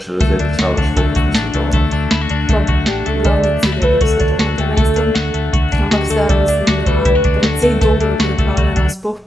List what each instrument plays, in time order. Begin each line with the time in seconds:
0.21 fingered electric bass D2, clean electric guitar A3, kick, closed hi-hat
0.39 fingered electric bass D2, clean electric guitar D4, closed hi-hat
0.59 fingered electric bass D2, clean electric guitar F#4, snare, closed hi-hat
0.77 fingered electric bass D2, clean electric guitar D4, kick, closed hi-hat
0.97 fingered electric bass D2, clean electric guitar A3, kick, closed hi-hat
1.15 fingered electric bass D2, clean electric guitar F#4, kick, closed hi-hat
1.34 fingered electric bass A1, clean electric guitar D4, snare, closed hi-hat
1.54 fingered electric bass C#2, clean electric guitar A3, closed hi-hat
1.73 fingered electric bass D2, clean electric guitar A3, kick, closed hi-hat
1.91 fingered electric bass D2, clean electric guitar D4, closed hi-hat
2.11 fingered electric bass D2, clean electric guitar E4, snare, closed hi-hat
2.21 clean electric guitar F#4
2.29 fingered electric bass D2, clean electric guitar D4, closed hi-hat
2.49 fingered electric bass D2, clean electric guitar A3, kick, closed hi-hat
2.67 fingered electric bass D2, clean electric guitar F#4, kick, closed hi-hat
2.86 fingered electric bass A1, clean electric guitar D4, soft synth lead G4, snare, closed hi-hat
3.06 fingered electric bass C#2, clean electric guitar A3, soft synth lead A4, closed hi-hat
3.25 fingered electric bass D2, clean electric guitar A3, soft synth lead D5, kick, closed hi-hat
3.44 clean electric guitar D4, closed hi-hat
3.63 fingered electric bass D2, clean electric guitar E4, snare, closed hi-hat
3.72 clean electric guitar F#4
3.82 fingered electric bass D2, clean electric guitar A3, soft synth lead B4, kick, closed hi-hat
4.01 fingered electric bass D2, clean electric guitar F#4, soft synth lead A4, kick, closed hi-hat
4.20 fingered electric bass D2, clean electric guitar D4, kick, closed hi-hat
4.39 fingered electric bass D2, clean electric guitar F#4, soft synth lead A4, snare, closed hi-hat
4.58 fingered electric bass D2, clean electric guitar A3, soft synth lead G4, closed hi-hat
4.77 fingered electric bass D2, clean electric guitar A3, soft synth lead A4, kick, closed hi-hat
4.96 clean electric guitar D4, closed hi-hat
5.15 fingered electric bass D2, clean electric guitar F#4, snare, closed hi-hat
5.34 fingered electric bass D2, clean electric guitar A3, closed hi-hat
5.53 fingered electric bass D2, clean electric guitar F#4, kick, closed hi-hat
5.72 fingered electric bass D2, clean electric guitar D4, kick, closed hi-hat
5.91 fingered electric bass D2, clean electric guitar F#4, soft synth lead G4, snare, closed hi-hat
6.10 fingered electric bass D2, clean electric guitar A3, soft synth lead A4, closed hi-hat
6.29 fingered electric bass D2, clean electric guitar A3, soft synth lead D5, kick, closed hi-hat
6.48 clean electric guitar D4, closed hi-hat
6.67 fingered electric bass D2, clean electric guitar F#4, snare, closed hi-hat
6.86 fingered electric bass D2, clean electric guitar A3, soft synth lead B4, kick, closed hi-hat
7.05 fingered electric bass D2, clean electric guitar E4, kick, closed hi-hat
7.15 clean electric guitar F#4
7.24 fingered electric bass D2, clean electric guitar D4, kick, closed hi-hat
7.43 fingered electric bass D2, clean electric guitar F#4, soft synth lead A4, snare, closed hi-hat
7.62 fingered electric bass D2, clean electric guitar A3, closed hi-hat
7.81 fingered electric bass D2, clean electric guitar A3, soft synth lead B4, kick, closed hi-hat
8.01 clean electric guitar D4, soft synth lead A4, closed hi-hat
8.19 fingered electric bass D2, clean electric guitar F#4, snare, closed hi-hat
8.38 fingered electric bass D2, clean electric guitar A3, kick, closed hi-hat
8.57 fingered electric bass D2, clean electric guitar F#4, kick, closed hi-hat
8.76 fingered electric bass D2, clean electric guitar D4, kick, closed hi-hat